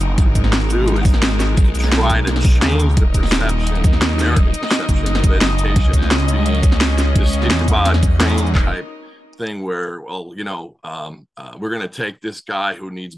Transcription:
Already playing: F#1 D#4 A#4 D#5
0.00 closed hi-hat, shaker
0.18 G#1 G#3, kick, closed hi-hat
0.35 kick, closed hi-hat, shaker
0.44 snare
0.53 snare, closed hi-hat
0.61 closed hi-hat
0.70 closed hi-hat, shaker
0.88 closed hi-hat
0.96 closed hi-hat
1.05 G#1, kick, closed hi-hat, shaker
1.14 snare
1.22 snare, closed hi-hat
1.40 snare, closed hi-hat, shaker
1.57 G#1, kick, closed hi-hat
1.75 B1, closed hi-hat, shaker
1.84 snare
1.92 snare, closed hi-hat
2.01 closed hi-hat
2.10 kick, closed hi-hat, shaker
2.27 snare, closed hi-hat
2.36 snare, closed hi-hat
2.45 kick, closed hi-hat, shaker
2.62 D#2, snare, closed hi-hat
2.71 shaker
2.80 closed hi-hat, shaker
2.97 D#1 D#4 D#5, kick, closed hi-hat
3.14 kick, closed hi-hat, shaker
3.23 snare
3.32 snare, closed hi-hat
3.41 closed hi-hat
3.49 closed hi-hat, shaker
3.67 closed hi-hat
3.75 closed hi-hat
3.84 D#2, kick, closed hi-hat, shaker
3.93 snare
4.02 snare, closed hi-hat
4.19 snare, closed hi-hat, shaker
4.36 D#1, kick, closed hi-hat
4.54 closed hi-hat, shaker
4.63 snare
4.71 snare, closed hi-hat
4.80 closed hi-hat
4.89 F#1, kick, closed hi-hat, shaker
5.06 snare, closed hi-hat
5.15 snare, closed hi-hat
5.24 kick, closed hi-hat, shaker
5.41 snare, closed hi-hat
5.59 closed hi-hat, shaker
5.76 C#2 C#4 G#4, kick, closed hi-hat
5.93 kick, closed hi-hat, shaker
6.02 snare
6.11 snare, closed hi-hat
6.20 closed hi-hat
6.28 closed hi-hat, shaker
6.46 closed hi-hat
6.55 closed hi-hat
6.63 C#2, kick, closed hi-hat, shaker
6.72 snare
6.81 snare, closed hi-hat
6.98 snare, closed hi-hat, shaker
7.16 C#2, kick, closed hi-hat
7.33 C#2, closed hi-hat, shaker
7.42 snare
7.50 E2, snare, closed hi-hat
7.59 closed hi-hat
7.68 kick, closed hi-hat, shaker
7.85 snare, closed hi-hat
7.94 snare, closed hi-hat
8.03 kick, closed hi-hat, shaker
8.20 snare, closed hi-hat
8.29 shaker
8.38 closed hi-hat, shaker
8.47 shaker
8.55 D#1 D#4 A#4 D#5, kick, clap

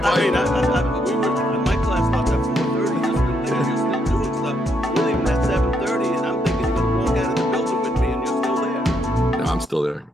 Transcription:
Already playing: D3 A3 B3 D4 F#4 G#4 C#5
0.03 B3, shaker
0.15 C#4 D4 A4, snare, shaker
0.33 B3, frame drum
0.44 B1 C#4 D4 B4, shaker
0.63 D4, frame drum, low woodblock, shaker
0.74 B1 C#3 A3 B3 C#4 E4, kick, shaker
0.78 A4
1.06 C#4, shaker
1.23 A3, low woodblock, shaker
1.36 E4, shaker
1.66 F#1 A3, kick, snare, frame drum, shaker
1.83 A4, kick, shaker
1.96 A1, shaker
2.13 low woodblock
2.24 B1 A3 B3 C#4, frame drum, shaker
2.28 A4
2.43 shaker
2.56 A3, snare, shaker
2.86 C#4, shaker
3.04 A3, low woodblock, shaker
3.14 B1 B3 C#4 E4, kick, shaker
3.18 F#4
3.46 A3, shaker
3.63 A4, shaker
3.76 shaker
3.94 low woodblock
4.06 F#1 A3, kick, frame drum, shaker
4.23 shaker
4.36 A3, shaker
4.66 C#4, kick, shaker
4.83 A3, low woodblock, shaker
4.95 B3 C#4 E4 A4, snare, shaker
5.14 frame drum
5.25 B1 A3 B3 C#4 B4, shaker
5.43 A4, frame drum, shaker
5.55 B1 B3 C#4 A4, kick, shaker
5.73 low woodblock
5.87 A3, shaker
6.04 shaker
6.16 A3, shaker
6.45 F#1 C#4, kick, snare, frame drum, shaker
6.63 A3, kick, low woodblock, shaker
6.76 A1 E4, shaker
7.04 B1 A3 B3 C#4 A4, frame drum, shaker
7.23 A4, shaker
7.37 snare, shaker
7.53 low woodblock
7.66 A3, shaker
7.84 shaker
7.95 B1 A3 B3 C#4, kick, shaker
7.99 F#4
8.26 C#4, shaker
8.43 A3, low woodblock, shaker
8.56 E4, shaker
8.86 F#1 A3, kick, snare, frame drum, shaker
9.03 A4, shaker
9.16 B1, shaker
9.33 low woodblock
9.46 A3, kick, shaker

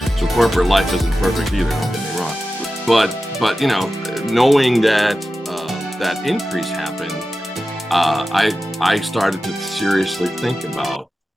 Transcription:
Already playing: A3 E5
0.06 A1 A2 C3 E3 A3 C4 E4 A4 C5 E5, kick, closed hi-hat, tambourine
0.18 closed hi-hat, tambourine
0.30 A1 A3 C4 E4 C5 F#5, open hi-hat
0.41 A2 E3 A3 C4 A4, cross-stick, closed hi-hat, tambourine
0.53 A1 A3 C4 E4 C5 G5, kick, clap, closed hi-hat, tambourine
0.65 closed hi-hat, tambourine
0.77 A1 A3 C4 E4 C5 G5, open hi-hat
0.87 A1 A2 E3 A3 C4 E4 A4 C5 D5, closed hi-hat, tambourine
1.00 A1 A3 C4 E4 C5 F#5, kick, closed hi-hat, tambourine
1.12 cross-stick, open hi-hat, tambourine
1.24 A1 A3 C4 E4 C5 E5, open hi-hat, high tom
1.35 closed hi-hat, high tom, tambourine
1.47 A2 D5, kick, clap, closed hi-hat, mid tom, tambourine
1.59 cross-stick, closed hi-hat, mid tom, tambourine
1.71 A2 A3 C4 E4 C5 F#5, open hi-hat
1.82 A2 A3 C4 E4 C5 F#5, closed hi-hat, mid tom, tambourine
1.93 E3 G3 B3 G4 G5, closed hi-hat, crash, downlifter
2.06 closed hi-hat
2.18 closed hi-hat
2.29 G5, closed hi-hat
2.41 closed hi-hat
2.53 closed hi-hat
2.64 E5, closed hi-hat
2.76 closed hi-hat
2.88 E5, closed hi-hat
3.00 closed hi-hat
3.11 closed hi-hat
3.23 closed hi-hat
3.35 D5, closed hi-hat
3.46 closed hi-hat
3.58 E5, closed hi-hat
3.70 closed hi-hat
3.80 E3 G3 C4 G4, closed hi-hat
3.93 closed hi-hat
4.05 closed hi-hat
4.17 closed hi-hat
4.29 closed hi-hat
4.40 closed hi-hat
4.52 closed hi-hat
4.64 closed hi-hat
4.75 closed hi-hat
4.87 closed hi-hat
4.99 closed hi-hat
5.10 closed hi-hat
5.22 closed hi-hat
5.34 closed hi-hat
5.46 closed hi-hat
5.57 closed hi-hat
5.68 F#3 A3 D4 A4 F#5, closed hi-hat
5.81 closed hi-hat
5.93 closed hi-hat
6.04 F#5, closed hi-hat
6.16 closed hi-hat
6.28 closed hi-hat
6.39 E5, closed hi-hat
6.51 closed hi-hat
6.63 E5, closed hi-hat
6.75 closed hi-hat
6.86 closed hi-hat
6.98 closed hi-hat
7.10 D5, closed hi-hat
7.21 closed hi-hat
7.33 E5, closed hi-hat
7.45 closed hi-hat
7.55 A2 E3 A3 C4 A4, closed hi-hat
7.68 closed hi-hat
7.80 closed hi-hat
7.92 closed hi-hat
8.03 closed hi-hat
8.15 closed hi-hat
8.27 closed hi-hat
8.39 closed hi-hat
8.50 closed hi-hat
8.62 closed hi-hat
8.74 closed hi-hat
8.86 closed hi-hat
8.97 closed hi-hat
9.09 closed hi-hat
9.21 closed hi-hat
9.32 closed hi-hat
9.43 E3 G3 B3 G4 G5, closed hi-hat
9.56 closed hi-hat
9.68 closed hi-hat
9.79 G5, closed hi-hat
9.91 closed hi-hat
10.03 closed hi-hat
10.14 E5, closed hi-hat
10.26 closed hi-hat
10.38 E5, closed hi-hat
10.50 closed hi-hat
10.61 closed hi-hat
10.73 closed hi-hat
10.85 D5, closed hi-hat

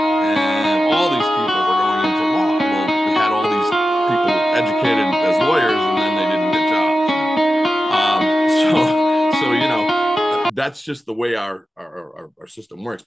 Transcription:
Already playing: D#4
0.36 C#4
0.64 D#4
0.92 F4
1.20 G#4
1.48 F#4
2.04 D#4
2.60 C#4
2.88 D#4
3.16 F#4
3.44 G#4
3.72 F4
4.28 D#4
4.84 C#4
5.12 D#4
5.41 F4
5.69 F#4
5.97 D#4
6.53 D#4
7.09 C#4
7.37 D#4
7.65 F4
7.93 F#4
8.21 D#4
8.77 D#4
9.33 C#4
9.61 D#4
9.89 F4
10.17 G#4
10.45 F4

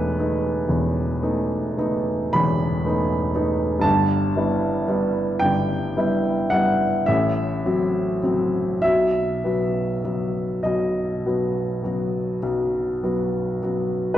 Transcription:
Already playing: E1 E2 A3 B3 D#4 B4
0.19 A3 B3 D#4
0.69 E1 E2
1.22 A3 B3 D#4
1.78 A3 B3 D#4
2.33 E1 E2 B5
2.85 A3 B3 D#4
3.35 A3 B3 D#4
3.79 G2 A5
3.83 G1
4.36 G3 B3 E4
4.88 G3 B3 E4
5.39 G1 G2 G5
5.97 G3 B3 E4
6.50 G3 B3 E4 F#5
7.06 A1 A2 E5
7.65 F#3 C4 F#4
8.23 F#3 C4 F#4
8.82 B1 B2 E5
9.44 F#3 B3 F#4
10.04 F#3 B3 F#4
10.63 B1 B2 D#5
11.26 F#3 B3 F#4
11.83 F#3 B3 F#4
12.43 B1 B2
13.02 F#3 B3 F#4
13.62 F#3 B3 F#4
14.14 B4

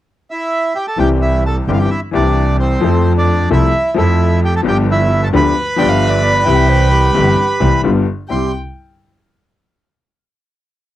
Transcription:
0.31 E4 E5
0.75 G4 G5
0.87 A4 A5
0.97 C2 C3 E3 G3 C4 G4 G5
1.22 E4 E5
1.46 A4 A5
1.66 G1 G2 E3 G3 C4 G4 G5
1.72 F5
1.78 G4 G5
1.90 E4 E5
2.11 C2 C3 E3 G3 C4 D4 D5
2.15 G4
2.60 C4 C5
2.81 F2 F3 A3 C4 A4
3.18 D4 D5
3.50 C2 C3 F3 A3 C4 E4 A4 E5
3.94 F2 F3 A3 C4 A4 E5
3.99 E4
4.45 G4 G5
4.56 A4 A5
4.62 G1 G2 F3 B3 D4 G4
4.68 G4 G5
4.90 E4 E5
5.23 A4 A5
5.33 D2 D3 F3 B3 D4 G4 B4 B5
5.76 G1 G2 F3 B3 D4 D5 G5
5.80 G4
5.88 E5 F5
6.10 D5
6.23 D5
6.44 C2 C3 E3 G3 E5 G5
6.48 C4 G4
6.55 G5
6.69 C5
6.92 G4
7.14 G1 G2 E3 G3 C4 G4
7.60 C2 C3 E3 G3 C4 G4
7.83 G1 G2 D3 G3 B3 F4
8.29 C2 G3 C4 E4 G4 G5 C6

